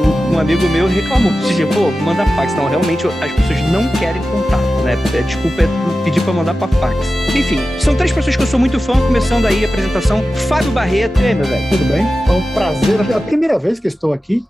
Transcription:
<<
  \new Staff \with { instrumentName = "Fiddle" } { \time 4/4 \key f \lydian \tempo 4 = 108 c''8. d''8. e''4 c''8 g'8 a'8~ | a'8. c''8. e''8 f''4 a'8 c''8~ | c''8. d''8. e''8 c''4. r8 | c''8 e''4 d''8 c''4. r8 |
c''8 e''4 d''8 c''4. r8 | e''8 g''4 a''8 g''4. r8 | }
  \new Staff \with { instrumentName = "Steel-string acoustic guitar" } { \time 4/4 \key f \lydian <c e g c' d' g'>8 <g c' d' g'>8 <g c' d' g'>8 <g c' d' g'>8 <c e g c' d' g'>8 <g c' d' g'>8 <g c' d' g'>8 <g c' d' g'>8 | <f a c' f' g'>8 <c' f' g'>8 <a c' f' g'>8 <c' f' g'>8 <f a c' f' g'>8 <c' f' g'>8 <a c' f' g'>8 <c' f' g'>8 | <c g c' e' g'>8 <c' e' g'>8 <g c' e' g'>8 <c' e' g'>8 <c g c' e' g'>8 <c' e' g'>8 <g c' e' g'>8 <c' e' g'>8 | <f c' f' a'>8 <c' f' a'>8 <f c' f' a'>8 <c' f' a'>8 <f c' f' a'>8 <c' f' a'>8 <f c' f' a'>8 <c' f' a'>8 |
<f c' f' a'>8 <c' f' a'>8 <f c' f' a'>8 <c' f' a'>8 <f c' f' a'>8 <c' f' a'>8 <f c' f' a'>8 <c' f' a'>8 | <c g c' e' c''>8 <c' e' c''>8 <c g c' e' c''>8 <c' e' c''>8 <g c' e' c''>8 <c' e' c''>8 <c g c' e' c''>8 <c' e' c''>8 | }
  \new Staff \with { instrumentName = "Upright bass" } { \clef bass \time 4/4 \key f \lydian c,2 g,2 | f,2 c,2 | c,2 g,2 | f,,2 c,2 |
f,,2 c,2 | c,2 g,,4 a,,4 | }
  \new DrumStaff \with { instrumentName = "Drums" } \drummode { \time 4/4 <bd sn>8 sn8 <hhp sn>8 sn8 <bd sn>8 sn16 sn16 <hhp sn>8 sn16 sn16 | <bd sn>8 sn8 <hhp sn>8 sn8 <bd sn>8 sn16 sn16 <hhp sn>8 sn16 sn16 | <bd sn>16 sn16 sn8 <hhp sn>8 sn8 <bd sn>8 sn16 sn16 <hhp sn>8 sn16 sn16 | <bd sn>8 sn8 <hhp sn>8 sn8 <bd sn>8 sn8 <hhp sn>8 sn8 |
<bd sn>8 sn8 <hhp sn>8 sn8 <bd sn>8 sn8 <hhp sn>8 sn8 | <bd sn>8 sn8 <hhp sn>8 sn8 <bd sn>8 sn8 <hhp sn>8 sn8 | }
>>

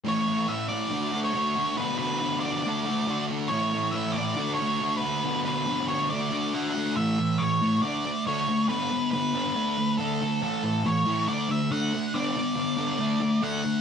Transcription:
<<
  \new Staff \with { instrumentName = "Lead electric guitar" } { \time 4/4 \key d \lydian \tempo 4 = 139 cis''4 e''8 d''4~ d''16 cis''4~ cis''16 | b'8 b'4 d''2 r8 | cis''4 e''8 d''4 cis''4 b'8~ | b'8 b'4 cis''8 d''4 fis''4 |
e''4 cis''4 d''4 cis''4 | b'4 b'2 a'4 | a'4 cis''4 d''8 e''8 fis''4 | d''2. fis''4 | }
  \new Staff \with { instrumentName = "Distorted electric guitar" } { \time 4/4 \key d \lydian <a, e a cis' e'>8 <a cis' e'>8 <a, e a cis' e'>8 <a cis' e'>8 <d a d' fis'>8 <d a d' fis'>8 <d a d' fis'>8 <a d' fis'>8 | <d b d' fis'>8 <b d' fis'>8 <d b d' fis'>8 <b d' fis'>8 <d a d' fis'>8 <d a d' fis'>8 <d a d' fis'>8 <a d' fis'>8 | <a, e a cis' e'>8 <a cis' e'>8 <a, e a cis' e'>8 <a cis' e'>8 <d a d' fis'>8 <d a d' fis'>8 <d a d' fis'>8 <a d' fis'>8 | <d b d' fis'>8 <b d' fis'>8 <d b d' fis'>8 <b d' fis'>8 <d a d' fis'>8 <d a d' fis'>8 <d a d' fis'>8 <a d' fis'>8 |
<a, e a>8 <a, e>8 <a, e>8 <a, e a>8 <d a d'>8 <d a>8 <d a d'>8 <d a>8 | <d b d'>8 <d b>8 <d b>8 <d b d'>8 <d a d'>8 <d a>8 <d a d'>8 <d a>8 | <a, e a>8 <a, e>8 <a, e>8 <a, e a>8 <d a d'>8 <d a>8 <d a d'>8 <d a>8 | <d b d'>8 <d b>8 <d b>8 <d b d'>8 <d a d'>8 <d a>8 <d a d'>8 <d a>8 | }
>>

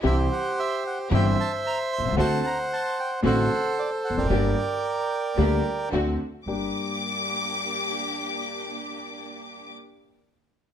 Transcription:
<<
  \new Staff \with { instrumentName = "Violin section" } { \time 4/4 \key g \minor \tempo 4 = 112 r1 | r1 | r1 | d'''1~ |
d'''1 | }
  \new Staff \with { instrumentName = "Bandoneon" } { \time 4/4 \key g \minor << { e''8 fis''8 e''8 fis''8 g''8 a''8 bes''8 c'''8 | a''8 bes''8 a''8 g''8 fis''4 d''8 fis''16 g''16~ | g''2. r4 | r1 |
r1 | } \\ { <g' c''>2 <c'' e''>2 | <c'' fis''>2 <a' c''>4.~ <a' c''>16 <bes' d''>16~ | <bes' d''>2. r4 | r1 |
r1 | } >> }
  \new Staff \with { instrumentName = "String section" } { \time 4/4 \key g \minor <c' e' g'>8 r4. <c' e' g'>8 r4. | <c' d' fis'>8 r4. <c' d' fis'>8 r4. | <bes d' g'>8 r4. <bes d' g'>8 r8 <c' d' fis'>8 r8 | <bes d' g'>1~ |
<bes d' g'>1 | }
  \new Staff \with { instrumentName = "Grand piano" } { \clef bass \time 4/4 \key g \minor <c, c e g c' g'>8 r4. <g,, g, e g c' g'>8 r4 r32 b,,32 c,32 cis,32 | <d, d a c' fis'>8 r4. <a,, a, d a c' fis'>8 r4 r32 e,32 f,32 fis,32 | <g,, g, d g bes g'>8 r4. <d, d g bes g'>8 r8 <d, d a c' fis'>8 r8 | <g, bes d' g'>1~ |
<g, bes d' g'>1 | }
  \new Staff \with { instrumentName = "Upright bass" } { \clef bass \time 4/4 \key g \minor c,16. r4. r32 g,,16. r4 r16 b,,32 c,32 cis,32 | d,16. r4. r32 a,,16. r4 r16 e,,32 f,,32 fis,,32 | g,,16. r4. r32 d,16. r8 r32 d,16. r8 r32 | g,,8 r2. r8 |
r1 | }
>>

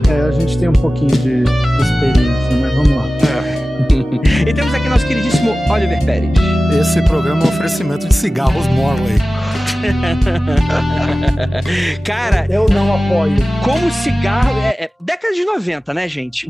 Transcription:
<<
  \new Staff \with { instrumentName = "Lead electric guitar" } { \time 6/8 \key e \minor \tempo 4. = 57 r2 d''16 e''16 fis''8 | ees''2~ ees''8 r8 | r8 b'8 c''8 f''4 r8 | e''2 r4 |
\key g \mixolydian g4 a8 b4. | d'4 r2 | g4 a8 bes4 c'8 | }
  \new Staff \with { instrumentName = "Clean electric guitar" } { \time 6/8 \key e \minor <b cis''>8 a'8 cis''8 d'8 cis''8 a'8 | <c' d''>8 bes'8 c''16 d''16 ees'8 d''8 bes'8 | <d e'>8 c'8 e'8 f8 e'8 c'8 | <e fis'>8 d'8 fis'8 g8 e'16 fis'16 d'8 |
\key g \mixolydian r2. | r2. | r2. | }
  \new Staff \with { instrumentName = "Tine electric piano" } { \time 6/8 \key e \minor <b, b d' a' b' cis''>2. | <c c' ees' bes' c''>2. | <d f c' d' cis'' d''>2. | <e g b fis' d''>2. |
\key g \mixolydian <e b fis' g' d''>2. | <e b fis' g' d''>2. | <g d' f' g' a'>2. | }
  \new Staff \with { instrumentName = "Tonewheel organ" } { \time 6/8 \key e \minor <a b fis'>2. | <c bes ees'>2. | <d f c' d'>2. | <e g d' fis'>2. |
\key g \mixolydian r2. | r2. | r2. | }
  \new Staff \with { instrumentName = "Fingered electric bass" } { \clef bass \time 6/8 \key e \minor b,,2 b,,8 a,,8 | c,2. | d,2 d,8 d,8 | e,2. |
\key g \mixolydian e,,4 g,,4 e,,8 fis,,8 | e,,4 fis,,4. fis,,8 | g,,4 bes,,4 g,,8 c,8 | }
  \new DrumStaff \with { instrumentName = "Drums" } \drummode { \time 6/8 <hh bd>8 hh8 <hh bd>8 <hh sn>8 hh8 hh8 | <hh bd>8 hh8 <hh bd>8 <hh sn>8 hh8 <hh bd>8 | <hh bd>8 hh8 <hh bd>8 <hh sn>8 hh8 hh8 | <hh bd>8 hh8 <hh bd>8 <hh sn>8 hh8 <hh bd>8 |
<hh bd>4 <hh bd>8 <hh ss>4 <hh bd>8 | <hh bd>4 <hh bd>8 <hh ss>4 <hh bd>8 | <hh bd>4 <hh bd>8 <hh ss>4 <hh bd>8 | }
>>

